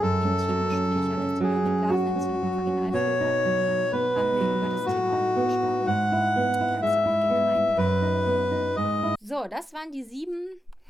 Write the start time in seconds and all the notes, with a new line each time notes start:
0.02 F#2 A4
0.25 C#4
0.48 F#3
0.72 C#4
0.95 C#3
1.17 C#4
1.40 F#3 G#4
1.66 C#4
1.90 F#4
2.16 C#4
2.42 F#3
2.67 C#4
2.94 B2 C#5
3.21 D#4
3.45 F#3
3.68 D#4
3.92 B3 B4
4.17 D#4
4.40 F#3
4.63 D#4
4.86 A2 F#4
5.12 D#4
5.36 B3
5.63 D#4
5.87 G#2 F#5
6.12 E4
6.36 B3
6.60 E4
6.82 G#3 E5
7.06 E4
7.30 B3
7.55 E4
7.77 F#2 B4
8.02 D#4
8.26 B3
8.51 D#4
8.76 G#2 D#5
9.03 E4